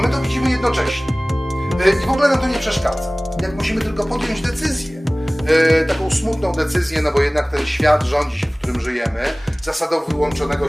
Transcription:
0.00 808-style bass C2, tine electric piano C3 C4, synth pluck C3, brass ensemble E4 C5 G5 C6, kick, closed hi-hat
0.05 tine electric piano E4 G4
0.24 808-style bass C2, kick, open hi-hat
0.45 808-style bass C2, synth pluck C4, kick, closed hi-hat
0.66 closed hi-hat
0.87 synth pluck C5, snare, clap, closed hi-hat
1.08 808-style bass G2, kick, closed hi-hat
1.28 808-style bass C2, tine electric piano C3 C4 E4 A4, kick, closed hi-hat
1.50 closed hi-hat
1.61 808-style bass G2
1.68 808-style bass F1, tine electric piano F3 F4, synth pluck F3, brass ensemble F4 A5, kick, closed hi-hat
1.72 tine electric piano A4 C5
1.92 808-style bass F1, kick, open hi-hat
2.03 kick
2.13 synth pluck C4, closed hi-hat
2.34 808-style bass F1, tine electric piano C5, kick, closed hi-hat
2.55 tine electric piano D5, synth pluck F5, snare, clap, closed hi-hat
2.76 808-style bass F1, tine electric piano E5, kick, closed hi-hat
2.82 closed hi-hat
2.87 closed hi-hat
2.92 closed hi-hat
2.97 tine electric piano F5, closed hi-hat
3.18 closed hi-hat
3.25 closed hi-hat
3.32 tine electric piano E3, closed hi-hat
3.38 808-style bass E1, tine electric piano B3 D4, kick, closed hi-hat
3.42 tine electric piano G4
3.60 808-style bass E1, kick, open hi-hat
3.81 808-style bass E1, kick, closed hi-hat
4.02 closed hi-hat
4.22 snare, clap, closed hi-hat
4.44 808-style bass E1, kick, closed hi-hat
4.65 808-style bass E1, kick, closed hi-hat
4.86 closed hi-hat
5.04 808-style bass B1, tine electric piano B2 B3, kick, closed hi-hat
5.08 tine electric piano D4 A4
5.28 808-style bass B1, kick, open hi-hat
5.39 kick
5.49 closed hi-hat
5.55 closed hi-hat
5.60 closed hi-hat
5.65 closed hi-hat
5.70 808-style bass B1, kick, closed hi-hat
5.90 snare, clap, closed hi-hat
6.02 808-style bass C2
6.12 808-style bass B1, kick, closed hi-hat
6.33 closed hi-hat
6.54 closed hi-hat
6.75 808-style bass C2, kick, closed hi-hat
6.96 808-style bass C2, kick, open hi-hat
7.17 808-style bass C2, kick, closed hi-hat
7.38 closed hi-hat
7.58 snare, clap, closed hi-hat
7.80 808-style bass G2, kick, closed hi-hat
8.01 808-style bass C2, kick, closed hi-hat
8.22 closed hi-hat
8.33 808-style bass G2
8.43 808-style bass F1, kick, closed hi-hat
8.64 808-style bass F1, kick, open hi-hat
8.75 kick
8.85 closed hi-hat
9.06 808-style bass F1, kick, closed hi-hat
9.26 snare, clap, closed hi-hat
9.47 808-style bass F1, kick, closed hi-hat
9.53 closed hi-hat
9.59 closed hi-hat
9.64 closed hi-hat
10.07 808-style bass E1, tine electric piano E3 B3, kick, closed hi-hat
10.12 tine electric piano D4 G4
10.31 808-style bass E1, kick, open hi-hat
10.52 808-style bass E1, kick, closed hi-hat

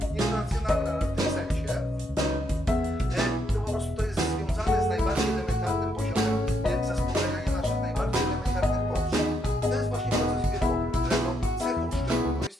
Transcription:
Already playing: grand piano G#4
0.01 grand piano D#5, kick, closed hi-hat
0.11 fingered electric bass D#2
0.19 fingered electric bass B1, clean electric guitar G#3 C#4 F4 G#4, grand piano F5, snare, closed hi-hat
0.51 fingered electric bass C#2, grand piano G#5, kick, snare, closed hi-hat
0.68 fingered electric bass D#2, grand piano C#4 B4 D#5, kick, closed hi-hat
0.85 closed hi-hat
1.01 fingered electric bass F#1, kick, closed hi-hat
1.17 clean electric guitar F#3 C#4 D#4 B4, grand piano C#4 B4 D5, snare, closed hi-hat
1.26 grand piano D#5
1.50 fingered electric bass D#2, kick, closed hi-hat
1.67 fingered electric bass B1, grand piano C#4 B4 D#5, closed hi-hat
1.99 closed hi-hat
2.09 fingered electric bass C#2
2.16 fingered electric bass C#2, clean electric guitar F#3 C#4 D#4 B4, grand piano C#4 B4 D#5, snare, closed hi-hat
2.49 fingered electric bass D#2, kick, closed hi-hat
2.67 fingered electric bass E2, grand piano B3 G#4 E5, kick, closed hi-hat
2.84 closed hi-hat
2.99 fingered electric bass B1, kick, closed hi-hat
3.09 snare
3.17 grand piano B3 G#4 E5, clean electric guitar B3 E4 G#4 B4, snare, closed hi-hat
3.49 fingered electric bass G#1, kick, closed hi-hat
3.67 fingered electric bass E1, grand piano B3 G#4 D#5, closed hi-hat
3.73 grand piano E5
3.98 fingered electric bass F#1, kick, closed hi-hat
4.17 fingered electric bass D#2, clean electric guitar B3 E4 G#4 B4, grand piano F#5, snare, closed hi-hat
4.49 fingered electric bass E2, grand piano E5, kick, closed hi-hat
4.58 snare
4.66 fingered electric bass F#2, grand piano A3 G#4 F#5, clean electric guitar F#4, kick, closed hi-hat
4.98 fingered electric bass C#2, clean electric guitar E4, kick, closed hi-hat, tambourine
5.09 snare
5.15 grand piano A3 G#4 F#5, clean electric guitar A3 C#4 G#4 C#5, snare, clap, closed hi-hat, tambourine
5.48 fingered electric bass A1, clean electric guitar F#4, kick, closed hi-hat, tambourine
5.65 fingered electric bass F#1, grand piano A3 G#4 F#5, clean electric guitar E4, closed hi-hat, tambourine
5.98 fingered electric bass G#1, clean electric guitar C#4, closed hi-hat, tambourine
6.15 fingered electric bass G#1, clean electric guitar A3 C#4 G#4 C#5, grand piano A3 G#4 F#5, snare, clap, closed hi-hat, tambourine
6.47 fingered electric bass A1, kick, closed hi-hat, tambourine
6.64 fingered electric bass B1, clean electric guitar B3, grand piano C#4 B4 D#5, kick, closed hi-hat, tambourine
6.83 closed hi-hat
6.97 fingered electric bass F#1, clean electric guitar B3, kick, closed hi-hat, tambourine
7.07 snare
7.14 clean electric guitar F#3 C#4 D#4 B4, grand piano C#4 B4 D#5, snare, clap, closed hi-hat, tambourine
7.47 fingered electric bass C#2, clean electric guitar C#4, kick, closed hi-hat, tambourine
7.63 fingered electric bass A1, clean electric guitar B3, grand piano C#4 B4 D#5, closed hi-hat, tambourine
7.95 clean electric guitar A3, grand piano G#5 D#6, kick, closed hi-hat
8.05 fingered electric bass B1
8.13 fingered electric bass E1, clean electric guitar F#3 B3 C#4 D#4 B4, grand piano F#5 B5, snare, clap, closed hi-hat, tambourine
8.44 fingered electric bass F#1, clean electric guitar B3, grand piano F#5, kick, snare, closed hi-hat, tambourine
8.62 fingered electric bass G#1, grand piano B3 G#4 D#5, clean electric guitar G#4, kick, closed hi-hat, tambourine
8.94 fingered electric bass D#2, clean electric guitar F#4, kick, closed hi-hat, tambourine
9.12 grand piano B3 G#4 D5, clean electric guitar B3 D#4 G#4 B4, snare, clap, closed hi-hat, tambourine
9.19 grand piano D#5
9.44 fingered electric bass B1, clean electric guitar G#4, kick, closed hi-hat, tambourine
9.62 fingered electric bass G#1, grand piano B3 G#4 D#5, clean electric guitar G#4, closed hi-hat, tambourine
9.93 clean electric guitar F#4, closed hi-hat, tambourine
10.05 fingered electric bass A1
10.11 fingered electric bass E1, grand piano B3 G#4 D#5, clean electric guitar B3 D#4 F#4 G#4 B4, snare, clap, closed hi-hat, tambourine
10.44 fingered electric bass F#1, kick, closed hi-hat, tambourine
10.53 snare
10.61 fingered electric bass E1, grand piano B3 G#4 E5, clean electric guitar E4, kick, closed hi-hat, tambourine
10.93 fingered electric bass B1, clean electric guitar E4, kick, closed hi-hat, tambourine
11.03 snare
11.10 clean electric guitar B3 E4 G#4 B4, grand piano B3 G#4 E5, snare, clap, closed hi-hat, tambourine
11.43 fingered electric bass G#1, clean electric guitar F#4, kick, closed hi-hat, tambourine
11.60 grand piano B3 G#4 E5, clean electric guitar E4, closed hi-hat, tambourine
11.77 fingered electric bass E2
11.91 fingered electric bass E2, clean electric guitar C#4, kick, closed hi-hat
12.01 fingered electric bass B1
12.10 grand piano B3 G#4 E5, clean electric guitar B3 E4 G#4 B4, snare, clap, tambourine
12.25 fingered electric bass C#2
12.41 fingered electric bass E1, clean electric guitar B3, snare, tambourine

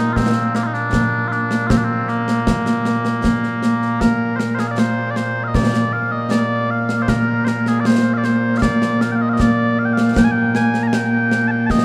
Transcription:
Already playing: bagpipes A#2 A#3 D#4
0.13 bagpipes C4 F4, concert bass drum, snare
0.35 snare
0.55 bagpipes A#3, snare
0.63 bagpipes D#4 F4
0.74 bagpipes D4, snare
0.93 concert bass drum, snare
1.28 bagpipes F4, snare
1.32 bagpipes D4
1.51 snare
1.67 bagpipes C4 F4, concert bass drum, snare
1.77 bagpipes D4
1.84 bagpipes C4
2.08 bagpipes A#3, snare
2.28 snare
2.47 concert bass drum, snare
2.66 snare
2.85 snare
3.05 snare
3.24 concert bass drum, snare
3.43 snare
3.63 snare
3.82 snare
4.01 bagpipes A#4, concert bass drum, snare
4.36 bagpipes A#4 C5, snare
4.55 bagpipes C5, snare
4.59 bagpipes G#4
4.68 bagpipes D5 F5
4.78 bagpipes C5, snare
5.11 bagpipes D5
5.16 bagpipes C5, snare
5.44 bagpipes F5
5.48 bagpipes D#5
5.54 bagpipes D5, concert bass drum, snare
5.74 snare
5.93 bagpipes F5
6.12 bagpipes D#5
6.30 bagpipes D5, snare
6.71 bagpipes F5
6.89 snare
7.02 bagpipes C5
7.08 bagpipes A#4, concert bass drum, snare
7.45 bagpipes A#4 C5, snare
7.66 bagpipes G#4, snare
7.80 bagpipes D5
7.85 bagpipes C5, snare
8.14 bagpipes D5 F5
8.24 bagpipes C5, snare
8.58 bagpipes F5
8.62 bagpipes D5, concert bass drum, snare
8.82 snare
9.01 bagpipes F5, snare
9.12 bagpipes F5 G5
9.22 bagpipes D#5
9.29 bagpipes F5
9.33 bagpipes D#5
9.40 bagpipes D5, concert bass drum, snare
9.79 bagpipes F5
9.85 bagpipes G5
9.93 bagpipes F5, snare
10.16 bagpipes G5, concert bass drum, snare
10.24 bagpipes G#5
10.31 bagpipes G5
10.55 bagpipes G#5, snare
10.74 snare
10.83 bagpipes A#5
10.88 bagpipes G#5
10.93 bagpipes G5, snare
11.31 snare
11.48 bagpipes G5 A5
11.66 bagpipes A5, concert bass drum, snare
11.71 bagpipes D#5

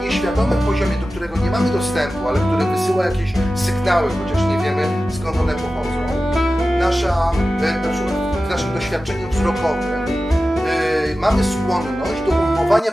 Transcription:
Already playing: upright bass G1, nylon-string guitar G2, tenor saxophone B3
0.09 nylon-string guitar F#3 A3 D4, tenor saxophone D4, kick, cross-stick, snare
0.34 upright bass B1, nylon-string guitar G2, tenor saxophone D4, kick, snare
0.60 snare
0.84 nylon-string guitar F#3 A3 D4, cross-stick, snare
1.09 upright bass G1, kick, snare
1.34 upright bass G1, nylon-string guitar G2 F#3 B3 E4, kick, snare
1.40 tenor saxophone B3
1.59 upright bass G1, nylon-string guitar F#3 B3 E4, cross-stick, snare
1.84 snare
2.09 kick, snare
2.14 tenor saxophone D4
2.34 upright bass G2, nylon-string guitar G2 F#3 B3 E4, tenor saxophone E4, kick, cross-stick, snare
2.59 nylon-string guitar F#3 B3 E4, tenor saxophone F#4, snare
2.84 snare
3.09 upright bass G1, kick, snare
3.34 upright bass G1, nylon-string guitar G2 F#3 B3 E4, tenor saxophone B3, kick, cross-stick, snare
3.59 upright bass G1, snare
3.84 snare
4.08 nylon-string guitar F#3 B3 E4, tenor saxophone D4, kick, cross-stick, snare
4.33 nylon-string guitar G2, upright bass G2, tenor saxophone E4, kick, snare
4.58 tenor saxophone F#4, snare
4.83 nylon-string guitar F#3 B3 E4, cross-stick, snare
5.08 upright bass G1, kick, snare
5.32 upright bass F1, nylon-string guitar F3 B3 E4 A4, tenor saxophone B3, kick, snare
5.57 upright bass F1, cross-stick, snare
5.82 nylon-string guitar B3 E4 A4, snare
6.07 kick, snare
6.11 tenor saxophone D4
6.32 upright bass C2, nylon-string guitar C3, tenor saxophone E4, kick, cross-stick, snare
6.58 nylon-string guitar B3 A4, tenor saxophone F4, snare
6.82 snare
7.07 upright bass F1, kick, snare
7.32 upright bass G1, nylon-string guitar G3 B3 E4 A4, kick, cross-stick, snare
7.38 tenor saxophone B3
7.58 upright bass G1, snare
7.82 nylon-string guitar B3 E4 A4, snare
8.07 tenor saxophone D4, kick, cross-stick, snare
8.32 upright bass D2, nylon-string guitar D3, tenor saxophone G3, kick, snare
8.57 upright bass B1, nylon-string guitar B3 E4 A4, snare
8.81 upright bass A1, cross-stick, snare
9.07 upright bass G1, nylon-string guitar B3 F#4 A4, kick, snare
9.31 upright bass G1, nylon-string guitar G3, tenor saxophone B3, kick, snare
9.55 upright bass G1, cross-stick, snare
9.80 snare
10.05 nylon-string guitar B3 F#4 A4, tenor saxophone D4, kick, snare
10.30 upright bass D2, nylon-string guitar D3, tenor saxophone E4, kick, cross-stick, snare
10.55 nylon-string guitar B3 F#4 A4, tenor saxophone F#4, snare
10.80 snare
11.04 upright bass G1, kick, snare
11.29 upright bass G1, nylon-string guitar G3 B3 F#4 A4, kick, cross-stick, snare
11.36 tenor saxophone B3
11.55 upright bass G1, snare
11.80 snare
11.84 tenor saxophone C4
12.04 nylon-string guitar B3 F#4 A4, kick, cross-stick, snare
12.09 tenor saxophone D4
12.28 upright bass D2, nylon-string guitar D3, tenor saxophone E4, kick, snare
12.54 tenor saxophone F4, snare

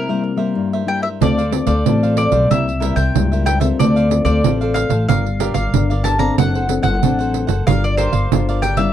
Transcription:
Already playing: nylon-string guitar C3, mandolin A#4
0.08 nylon-string guitar G3 A#3 E4, cavaquinho A#4 C5 E5
0.23 muted cavaquinho stroke
0.36 nylon-string guitar G3 A#3 E4, cavaquinho A#4 C5 E5
0.55 nylon-string guitar G2
0.73 cavaquinho A#4 C5 E5
0.86 nylon-string guitar G3 A#3 E4, cavaquinho E4 A#4 C5 E5, mandolin G5
1.02 cavaquinho A#4 C5 E5, mandolin E5
1.20 upright bass D2, nylon-string guitar D3 A3 C4 F4, cavaquinho D4 A4 C5 F5, mandolin D5, pandeiro
1.38 cavaquinho A4 C5 F5, pandeiro
1.51 nylon-string guitar A3 C4 F4, muted cavaquinho stroke, pandeiro
1.67 upright bass D2, cavaquinho A4 C5 F5, mandolin D5, pandeiro
1.85 upright bass A1, nylon-string guitar A2 A3 C4 F4, cavaquinho D4 A4 C5 F5, pandeiro
2.03 cavaquinho A4 C5 F5, pandeiro
2.17 mandolin D5, pandeiro
2.32 upright bass B1, cavaquinho A4 C5 F5, pandeiro
2.50 upright bass C2, nylon-string guitar C3 G3 A#3 E4, cavaquinho E4 A#4 C5 E5, mandolin E5, pandeiro
2.67 muted cavaquinho stroke, pandeiro
2.80 nylon-string guitar G3 A#3 E4, cavaquinho E4 A#4 C5 E5, pandeiro
2.96 upright bass C2, cavaquinho A#4 C5 E5, mandolin G5, pandeiro
3.15 upright bass C#2, nylon-string guitar G2 G3 A#3 E4, pandeiro
3.32 cavaquinho A#4 C5 E5, pandeiro
3.45 cavaquinho E4 A#4 C5 E5, mandolin G5, pandeiro
3.60 nylon-string guitar C4 F4 A4, cavaquinho A#4 C5 E5, mandolin E5, pandeiro
3.79 upright bass D2, nylon-string guitar D3, cavaquinho D4 A4 C5 F5, mandolin D5, pandeiro
3.96 cavaquinho A4 C5 F5, pandeiro
4.10 nylon-string guitar C4 F4 A4, muted cavaquinho stroke, pandeiro
4.25 upright bass D2, cavaquinho A4 C5 F5, mandolin D5, pandeiro
4.44 upright bass A1, nylon-string guitar A2 C4 F4 A4, cavaquinho D4 A4 C5 F5, pandeiro
4.61 cavaquinho A4 C5 F5, pandeiro
4.74 mandolin F5, pandeiro
4.89 upright bass A1, cavaquinho A4 C5 F5, pandeiro
5.08 upright bass G1, nylon-string guitar G3 D4 F4 A#4, cavaquinho G4 A#4 D5 F5, mandolin F5, pandeiro
5.26 muted cavaquinho stroke, pandeiro
5.39 nylon-string guitar D4 F4 A#4, cavaquinho G4 A#4 D5 F5, pandeiro
5.54 upright bass G1, cavaquinho A#4 D5 F5, mandolin F5, pandeiro
5.73 upright bass G1, nylon-string guitar D3 D4 F4 A#4, pandeiro
5.90 cavaquinho A#4 D5 F5, pandeiro
6.04 nylon-string guitar D4 F4 A#4, cavaquinho G4 A#4 D5 F5, mandolin A5, pandeiro
6.18 nylon-string guitar C4 D4 A4, cavaquinho A#4 D5 F5, mandolin A#5, pandeiro
6.38 upright bass F#1, nylon-string guitar F#3, cavaquinho D4 A4 C5 F#5, mandolin F#5, pandeiro
6.54 cavaquinho A4 C5 F#5, pandeiro
6.68 nylon-string guitar C4 D4 A4, muted cavaquinho stroke, pandeiro
6.83 upright bass F#1, cavaquinho A4 C5 F#5, mandolin F#5, pandeiro
7.02 upright bass A1, nylon-string guitar F#3 C4 D4 A4, cavaquinho D4 A4 C5 F#5, pandeiro
7.19 cavaquinho A4 C5 F#5, pandeiro
7.34 pandeiro
7.47 upright bass F#1, cavaquinho A4 C5 F#5, pandeiro
7.67 upright bass G1, nylon-string guitar G3 D4 F4 A#4, cavaquinho G4 A#4 D5 F5, mandolin F5, pandeiro
7.84 mandolin D5, muted cavaquinho stroke, pandeiro
7.97 cavaquinho G4 A#4 D5 F5, mandolin C5, pandeiro
8.12 upright bass G1, cavaquinho A#4 D5 F5, pandeiro
8.32 upright bass G1, nylon-string guitar D3 D4 F4 A#4, pandeiro
8.49 cavaquinho A#4 D5 F5, pandeiro
8.62 cavaquinho G4 A#4 D5 F5, mandolin G5, pandeiro
8.77 nylon-string guitar G3 C#4 E4, cavaquinho A#4 D5 F5, mandolin E5, pandeiro

